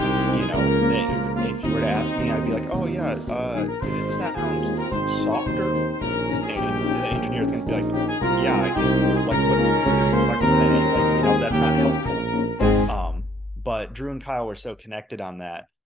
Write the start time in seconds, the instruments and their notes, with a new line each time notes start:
Already playing: trombone section D#3 G#3, euphonium D#4
0.00 tuba C2, trumpet section G4, woodwind section G4, piccolo G5
0.26 french horn section G#3 C4 D#4
0.38 woodwind section G#4, trumpet section G#4, piccolo G#5
0.52 tuba C#2, trombone section F3 A#3, euphonium C#4, woodwind section A#4, trumpet section A#4, piccolo A#5, concert bass drum, snare
0.81 french horn section F3 A#3 C#4, euphonium A#3
0.95 snare
1.09 tuba C#2, concert bass drum, snare
1.22 snare
1.35 french horn section F3 A#3 C#4, woodwind section F4, trumpet section F4, piccolo F5, snare
1.63 tuba D#2, trombone section G#3 C4, euphonium C4, trumpet section D#4, woodwind section D#4, piccolo D#5, concert bass drum, snare, crash
1.90 french horn section D#3 G#3 C4, snare
2.04 snare
2.18 tuba D#2, concert bass drum, snare
2.45 french horn section D#3 G#3 C4
2.72 tuba D#2, trombone section G3 A#3, concert bass drum, snare
3.00 french horn section D#3 G3 D#4
3.27 tuba A#1, concert bass drum, snare
3.53 french horn section D#3 G3 D#4, trumpet section G#4, woodwind section G#4, piccolo G#5
3.68 woodwind section A#4, trumpet section A#4, piccolo A#5
3.80 tuba G#1, trombone section D#3 C4, euphonium D#4, woodwind section C5, trumpet section C5, piccolo C6, concert bass drum, snare, crash
4.09 french horn section D#3 G#3 D#4, snare
4.21 woodwind section A#4, trumpet section A#4, piccolo A#5, snare
4.35 tuba D#2, euphonium F4, trumpet section G#4, woodwind section G#4, piccolo G#5, concert bass drum, snare
4.64 french horn section D#3 G#3 D#4
4.77 woodwind section A#4, trumpet section A#4, piccolo A#5
4.91 tuba G#1, euphonium D#4, trumpet section C5, woodwind section C5, piccolo C6, concert bass drum, snare
5.18 french horn section D#3 G#3 D#4
5.31 woodwind section C#5, trumpet section C#5, piccolo C#6, snare
5.45 tuba D#2, woodwind section C5, trumpet section C5, piccolo C6, concert bass drum, snare
5.60 snare
5.74 french horn section D#3 G#3 D#4, snare
6.01 tuba A#1, trombone section D#3 C#4, trumpet section A#4, woodwind section A#4, piccolo A#5, concert bass drum, snare, crash
6.29 french horn section D#3 C#4 D#4, snare
6.41 woodwind section G#4, trumpet section G#4, piccolo G#5, snare
6.55 tuba A#1, trumpet section G4, woodwind section G4, piccolo G5, concert bass drum, snare
6.83 french horn section D#3 C#4 D#4
7.11 tuba A#1, euphonium A#3, concert bass drum, snare
7.38 french horn section D#3 C#4 D#4, euphonium C#4
7.53 snare
7.66 tuba A#1, euphonium D#4, concert bass drum, snare
7.80 snare
7.93 french horn section D#3 C#4 D#4, trumpet section G4, woodwind section G4, piccolo G5, snare
8.07 woodwind section G#4, trumpet section G#4, piccolo G#5
8.20 tuba C2, trombone section G#3 C4, euphonium F4, trumpet section A#4, woodwind section A#4, piccolo A#5, concert bass drum, snare, crash
8.48 french horn section G#3 C4 D#4, snare
8.61 trumpet section G#4, woodwind section G#4, piccolo G#5, snare
8.74 tuba C2, euphonium D#4, trumpet section G4, woodwind section G4, piccolo G5, concert bass drum, snare
9.03 french horn section G#3 C4 D#4
9.15 woodwind section G#4, trumpet section G#4, piccolo G#5
9.30 tuba C#2, trombone section C#4, euphonium C#4, trumpet section A#4, woodwind section A#4, piccolo A#5, concert bass drum, snare
9.58 french horn section G#3 A#3 F4, euphonium D#4
9.72 snare
9.86 tuba C#2, euphonium C#4, concert bass drum, snare
10.00 snare
10.12 french horn section G#3 A#3 F4, euphonium A#3, trumpet section C5, woodwind section C5, piccolo C6, snare
10.39 tuba D#2, trombone section G#3 C4, euphonium C4, woodwind section A#4, trumpet section A#4, piccolo A#5, concert bass drum, snare, crash
10.68 french horn section G#3 C4 D#4, euphonium C#4, snare
10.82 snare
10.96 tuba D#2, euphonium D#4, concert bass drum, snare
11.22 french horn section G#3 C4 D#4, euphonium C4, trumpet section G#4, woodwind section G#4, piccolo G#5
11.50 tuba D#2, trombone section A#3 C#4, euphonium A#3, trumpet section G4, woodwind section G4, piccolo G5, concert bass drum, snare
11.77 french horn section A#3 C#4 D#4, euphonium C4
12.05 tuba A#1, euphonium C#4, trumpet section A#4, woodwind section A#4, piccolo A#5, concert bass drum, snare
12.32 french horn section A#3 C#4 D#4
12.60 tuba G#2, trombone section G#3 C4, french horn section G#3 C4 D#4, trumpet section G#4, woodwind section G#4, piccolo G#5, concert bass drum, snare, crash